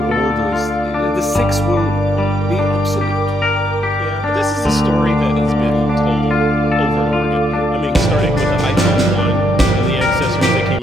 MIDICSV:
0, 0, Header, 1, 5, 480
1, 0, Start_track
1, 0, Key_signature, -2, "minor"
1, 0, Tempo, 824176
1, 791, Time_signature, 4, 2, 24, 8
1, 6283, End_track
2, 0, Start_track
2, 0, Title_t, "Ambient pad"
2, 0, Program_c, 0, 92
2, 0, Note_on_c, 0, 69, 63
2, 0, Note_on_c, 0, 74, 52
2, 0, Note_on_c, 0, 77, 56
2, 0, Note_on_c, 0, 86, 63
2, 772, Note_off_c, 0, 69, 0
2, 773, Note_off_c, 0, 77, 0
2, 774, Note_off_c, 0, 74, 0
2, 795, Note_on_c, 0, 70, 63
2, 796, Note_on_c, 0, 79, 54
2, 799, Note_on_c, 0, 74, 53
2, 2696, Note_off_c, 0, 70, 0
2, 2697, Note_off_c, 0, 79, 0
2, 2712, Note_on_c, 0, 77, 59
2, 2721, Note_on_c, 0, 69, 61
2, 4612, Note_off_c, 0, 77, 0
2, 4617, Note_off_c, 0, 69, 0
2, 4633, Note_on_c, 0, 79, 54
2, 4634, Note_on_c, 0, 70, 57
2, 6283, Note_off_c, 0, 70, 0
2, 6283, Note_off_c, 0, 74, 0
2, 6283, Note_off_c, 0, 79, 0
2, 6283, Note_off_c, 0, 86, 0
2, 6283, End_track
3, 0, Start_track
3, 0, Title_t, "Clean electric guitar"
3, 0, Program_c, 1, 27
3, 0, Note_on_c, 1, 50, 43
3, 0, Note_on_c, 1, 62, 44
3, 0, Note_on_c, 1, 65, 46
3, 66, Note_on_c, 1, 69, 52
3, 299, Note_off_c, 1, 65, 0
3, 306, Note_on_c, 1, 65, 45
3, 547, Note_off_c, 1, 62, 0
3, 549, Note_on_c, 1, 62, 51
3, 552, Note_off_c, 1, 50, 0
3, 787, Note_on_c, 1, 55, 52
3, 789, Note_off_c, 1, 65, 0
3, 790, Note_off_c, 1, 69, 0
3, 1030, Note_off_c, 1, 62, 0
3, 1032, Note_on_c, 1, 62, 41
3, 1264, Note_off_c, 1, 55, 0
3, 1271, Note_on_c, 1, 55, 49
3, 1505, Note_off_c, 1, 62, 0
3, 1507, Note_on_c, 1, 62, 49
3, 1754, Note_on_c, 1, 67, 50
3, 1991, Note_on_c, 1, 70, 53
3, 2224, Note_off_c, 1, 67, 0
3, 2231, Note_on_c, 1, 67, 46
3, 2466, Note_off_c, 1, 62, 0
3, 2469, Note_on_c, 1, 62, 49
3, 2473, Note_off_c, 1, 55, 0
3, 2710, Note_on_c, 1, 50, 48
3, 2713, Note_off_c, 1, 67, 0
3, 2713, Note_off_c, 1, 70, 0
3, 2949, Note_off_c, 1, 62, 0
3, 2951, Note_on_c, 1, 62, 46
3, 3183, Note_off_c, 1, 50, 0
3, 3190, Note_on_c, 1, 50, 44
3, 3430, Note_off_c, 1, 62, 0
3, 3433, Note_on_c, 1, 62, 46
3, 3673, Note_on_c, 1, 65, 51
3, 3912, Note_on_c, 1, 69, 47
3, 4143, Note_off_c, 1, 65, 0
3, 4150, Note_on_c, 1, 65, 46
3, 4386, Note_off_c, 1, 62, 0
3, 4388, Note_on_c, 1, 62, 49
3, 4391, Note_off_c, 1, 50, 0
3, 4629, Note_on_c, 1, 55, 51
3, 4631, Note_off_c, 1, 65, 0
3, 4631, Note_off_c, 1, 69, 0
3, 4871, Note_off_c, 1, 62, 0
3, 4873, Note_on_c, 1, 62, 43
3, 5099, Note_off_c, 1, 55, 0
3, 5106, Note_on_c, 1, 55, 51
3, 5345, Note_off_c, 1, 62, 0
3, 5348, Note_on_c, 1, 62, 48
3, 5586, Note_on_c, 1, 67, 54
3, 5830, Note_on_c, 1, 70, 53
3, 6066, Note_off_c, 1, 67, 0
3, 6073, Note_on_c, 1, 67, 52
3, 6283, Note_off_c, 1, 55, 0
3, 6283, Note_off_c, 1, 62, 0
3, 6283, Note_off_c, 1, 67, 0
3, 6283, Note_off_c, 1, 70, 0
3, 6283, End_track
4, 0, Start_track
4, 0, Title_t, "Picked electric bass"
4, 0, Program_c, 2, 34
4, 0, Note_on_c, 2, 38, 50
4, 766, Note_off_c, 2, 38, 0
4, 790, Note_on_c, 2, 31, 55
4, 2690, Note_off_c, 2, 31, 0
4, 2711, Note_on_c, 2, 38, 54
4, 4608, Note_off_c, 2, 38, 0
4, 4636, Note_on_c, 2, 31, 57
4, 6283, Note_off_c, 2, 31, 0
4, 6283, End_track
5, 0, Start_track
5, 0, Title_t, "Drums"
5, 4630, Note_on_c, 9, 38, 74
5, 4634, Note_on_c, 9, 36, 77
5, 4689, Note_off_c, 9, 38, 0
5, 4692, Note_off_c, 9, 36, 0
5, 4871, Note_on_c, 9, 38, 25
5, 4929, Note_off_c, 9, 38, 0
5, 4994, Note_on_c, 9, 38, 26
5, 5052, Note_off_c, 9, 38, 0
5, 5110, Note_on_c, 9, 38, 76
5, 5168, Note_off_c, 9, 38, 0
5, 5231, Note_on_c, 9, 38, 61
5, 5289, Note_off_c, 9, 38, 0
5, 5586, Note_on_c, 9, 38, 75
5, 5591, Note_on_c, 9, 36, 79
5, 5644, Note_off_c, 9, 38, 0
5, 5649, Note_off_c, 9, 36, 0
5, 5826, Note_on_c, 9, 38, 26
5, 5884, Note_off_c, 9, 38, 0
5, 5947, Note_on_c, 9, 38, 24
5, 6005, Note_off_c, 9, 38, 0
5, 6065, Note_on_c, 9, 38, 66
5, 6123, Note_off_c, 9, 38, 0
5, 6283, End_track
0, 0, End_of_file